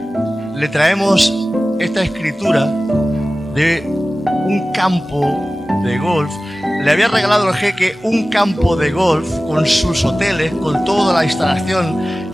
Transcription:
0.00 0.12 G2 medium
0.00 0.18 G3 soft
0.00 0.18 B3 soft
0.00 0.18 D4 soft
0.00 0.18 F#5 medium
0.00 0.17 G5 medium
0.15 2.87 A2 medium
0.15 1.03 E5 medium
1.06 1.52 A3 soft
1.06 1.52 C4 soft
1.06 1.53 E4 soft
1.06 1.54 D5 medium
1.53 2.43 A3 soft
1.53 2.43 C4 soft
1.53 2.43 E4 soft
1.53 2.48 C5 medium
2.45 2.90 A3 medium
2.45 2.90 C4 soft
2.45 2.90 E4 medium
2.45 2.88 E5 loud
2.89 5.65 D2 medium
2.89 4.32 D5 medium
3.83 4.30 F#3 soft
3.83 4.29 C4 soft
3.83 4.30 D4 medium
4.27 5.24 F#5 medium
4.31 5.21 F#3 soft
4.31 5.20 C4 soft
4.31 5.21 D4 medium
5.22 5.68 F#3 soft
5.22 5.68 C4 soft
5.22 5.69 D4 soft
5.22 5.70 G5 medium
5.69 7.09 G2 medium
5.69 6.60 A5 medium
6.63 7.11 G3 soft
6.63 7.11 B3 soft
6.63 7.12 D4 soft
6.63 7.13 G5 medium
7.13 8.54 B2 medium
7.13 8.18 F#5 medium
8.11 8.58 A3 soft
8.11 8.58 B3 soft
8.11 8.58 D#4 soft
8.58 11.39 E2 medium
8.58 9.26 B4 medium
9.07 9.53 G3 soft
9.07 9.54 B3 soft
9.07 9.54 E4 soft
9.31 9.53 E5 medium
9.55 10.31 G3 soft
9.55 10.31 B3 soft
9.55 10.31 E4 soft
9.55 10.00 D#5 medium
10.03 11.39 B1 medium
10.03 10.69 E5 medium
10.51 10.95 G3 soft
10.51 10.96 B3 soft
10.51 10.96 E4 soft
10.75 10.98 F#5 medium
10.97 11.34 G3 soft
10.97 11.34 B3 soft
10.97 11.34 E4 soft
10.97 11.45 G5 medium
11.41 12.32 F#2 medium
11.41 12.32 F#5 medium
11.88 12.31 F#3 soft
11.88 12.31 A#3 soft
11.88 12.32 E4 soft

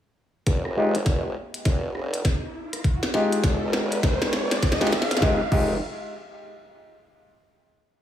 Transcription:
0.47 1.34 F1 medium
0.47 kick medium
0.47 snare soft
0.47 closed hi-hat medium
0.47 riser medium
0.65 cross-stick medium
0.76 0.95 G#3 medium
0.76 0.95 D#4 medium
0.76 0.95 F4 medium
0.76 0.95 G4 medium
0.95 closed hi-hat medium
1.06 kick medium
1.06 snare medium
1.06 closed hi-hat medium
1.54 closed hi-hat medium
1.65 2.23 F1 loud
1.65 kick loud
1.65 snare medium
1.65 closed hi-hat medium
1.95 cross-stick soft
2.14 closed hi-hat medium
2.25 kick loud
2.25 snare medium
2.25 closed hi-hat medium
2.73 cross-stick soft
2.73 closed hi-hat medium
2.84 kick loud
2.84 closed hi-hat medium
3.03 snare medium
3.14 4.77 G#3 medium
3.14 4.77 D#4 medium
3.14 4.77 F4 medium
3.14 4.77 G4 medium
3.14 snare medium
3.33 closed hi-hat medium
3.44 3.59 F1 loud
3.44 kick loud
3.44 snare medium
3.44 closed hi-hat medium
3.62 4.19 F1 medium
3.73 snare medium
3.92 closed hi-hat medium
4.03 kick loud
4.03 snare medium
4.03 closed hi-hat medium
4.22 4.61 F1 medium
4.22 snare medium
4.33 snare loud
4.51 snare medium
4.51 closed hi-hat medium
4.63 5.20 G#1 medium
4.63 kick loud
4.63 snare loud
4.63 closed hi-hat medium
4.72 snare medium
4.81 4.93 G#3 medium
4.81 4.93 D#4 medium
4.81 4.93 F4 medium
4.81 4.93 G4 loud
4.81 snare medium
4.87 snare medium
4.93 snare loud
5.02 snare medium
5.11 snare loud
5.11 closed hi-hat medium
5.17 snare loud
5.22 5.41 F1 medium
5.22 5.41 G#3 medium
5.22 5.41 D#4 medium
5.22 5.41 F4 medium
5.22 5.41 G4 loud
5.22 kick loud
5.22 snare medium
5.52 5.79 F1 loud
5.52 5.75 G#3 medium
5.52 5.75 D#4 medium
5.52 5.75 F4 medium
5.52 5.75 G4 loud
5.52 kick loud
5.52 crash medium

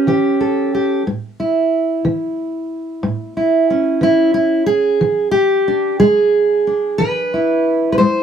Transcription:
0.00 1.02 C#4 medium
0.00 0.40 B4 medium
0.07 0.66 E3 medium
0.07 0.73 G4 medium
0.41 1.02 A4 medium
0.75 1.02 G4 medium
1.07 1.65 A2 medium
1.40 3.36 E4 soft
2.05 2.64 E3 medium
3.03 3.63 A2 medium
3.37 4.03 E4 soft
3.70 4.98 C#4 soft
4.01 4.61 E3 medium
4.01 4.33 E4 medium
4.34 4.66 E4 medium
4.66 5.31 G#4 medium
5.01 5.61 E3 medium
5.31 5.99 G4 medium
5.68 6.67 D4 soft
6.00 6.60 G#3 medium
6.00 7.32 G#4 medium
6.67 8.22 D4 soft
6.98 7.60 E3 medium
6.98 7.91 B4 medium
7.34 8.22 E4 soft
7.92 7.97 B4 medium
7.98 8.22 G#3 medium
7.98 8.22 C5 medium

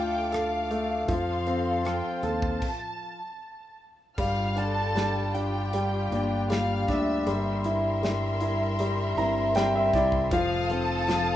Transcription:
0.00 1.05 D2 medium
0.00 1.05 D3 medium
0.00 1.09 D3 medium
0.00 0.71 A3 soft
0.00 1.16 D4 soft
0.00 1.11 F4 medium
0.00 1.85 F4 medium
0.00 0.31 A4 soft
0.00 1.05 A4 medium
0.00 1.85 A4 medium
0.00 2.58 F5 medium
0.00 0.33 G5 medium
0.00 1.05 D6 medium
0.32 1.06 A4 medium
0.32 1.06 F5 medium
0.32 cross-stick loud
0.32 closed hi-hat medium
0.71 1.08 A3 medium
0.71 closed hi-hat medium
1.08 2.00 F2 loud
1.08 2.58 F3 medium
1.08 3.20 F3 medium
1.08 2.61 A4 medium
1.08 1.82 F5 medium
1.08 2.60 C6 medium
1.08 kick medium
1.08 closed hi-hat medium
1.47 2.59 C4 medium
1.47 closed hi-hat medium
1.85 2.70 C4 medium
1.85 2.60 F4 medium
1.85 2.22 F4 medium
1.85 2.70 A4 medium
1.85 2.24 G5 medium
1.85 cross-stick medium
1.85 closed hi-hat medium
2.23 2.59 D#2 medium
2.23 3.19 F4 medium
2.23 2.61 A4 medium
2.23 3.80 A5 medium
2.23 closed hi-hat medium
2.42 kick medium
2.62 kick medium
2.62 crash medium
4.17 6.08 G1 medium
4.17 7.25 G2 medium
4.17 4.94 G3 medium
4.17 7.24 F4 medium
4.17 7.23 G4 medium
4.17 4.54 F5 medium
4.17 7.24 G5 medium
4.17 4.55 F6 medium
4.17 kick medium
4.17 crash medium
4.56 6.11 D4 medium
4.56 5.33 D4 soft
4.56 5.35 A4 medium
4.56 5.34 A5 loud
4.56 closed hi-hat medium
4.95 5.72 G3 medium
4.95 snare medium
4.95 closed hi-hat medium
5.35 6.11 D4 soft
5.35 6.47 G4 medium
5.35 6.46 G5 medium
5.35 closed hi-hat medium
5.73 6.49 G3 soft
5.73 closed hi-hat medium
6.11 6.84 G1 medium
6.11 7.68 A#3 medium
6.11 7.34 D4 medium
6.11 6.87 D4 medium
6.11 7.68 A#4 medium
6.11 closed hi-hat medium
6.50 7.24 G3 medium
6.50 6.89 F5 medium
6.50 6.89 F6 medium
6.50 snare loud
6.50 closed hi-hat medium
6.88 7.24 D2 medium
6.88 7.26 D4 medium
6.88 7.66 E5 medium
6.88 7.66 E6 medium
6.88 kick medium
6.88 snare soft
6.88 closed hi-hat medium
7.26 9.13 G1 medium
7.26 10.32 G2 medium
7.26 8.01 G3 medium
7.26 10.29 A#4 medium
7.26 10.29 E5 medium
7.26 10.29 C6 medium
7.26 closed hi-hat medium
7.64 9.16 E4 medium
7.64 8.40 E4 medium
7.64 closed hi-hat medium
8.03 8.78 G3 medium
8.03 9.17 A#4 medium
8.03 snare loud
8.03 closed hi-hat medium
8.40 9.16 E4 medium
8.40 closed hi-hat medium
8.79 9.54 G3 medium
8.79 closed hi-hat medium
9.17 9.89 G1 loud
9.17 11.36 C4 medium
9.17 9.94 E4 medium
9.17 10.39 E4 medium
9.17 10.40 A#4 medium
9.17 9.53 A#5 medium
9.17 closed hi-hat medium
9.55 10.30 G3 medium
9.55 9.73 G5 medium
9.55 snare loud
9.55 closed hi-hat medium
9.76 9.93 E5 medium
9.93 10.29 C2 medium
9.93 10.31 E4 medium
9.93 10.30 D5 medium
9.93 kick medium
9.93 snare soft
9.93 closed hi-hat medium
10.12 kick medium
10.31 11.36 F1 loud
10.31 11.36 F3 medium
10.31 11.07 F3 medium
10.31 11.36 A4 medium
10.31 10.67 F5 loud
10.31 11.36 F5 medium
10.31 11.36 D#6 medium
10.31 10.67 F6 medium
10.31 kick loud
10.31 closed hi-hat medium
10.69 11.36 C4 medium
10.69 11.36 D#4 medium
10.69 11.36 A4 loud
10.69 11.36 A5 loud
10.69 closed hi-hat medium
11.08 11.36 F3 medium
11.08 11.36 A4 medium
11.08 snare medium
11.08 closed hi-hat medium

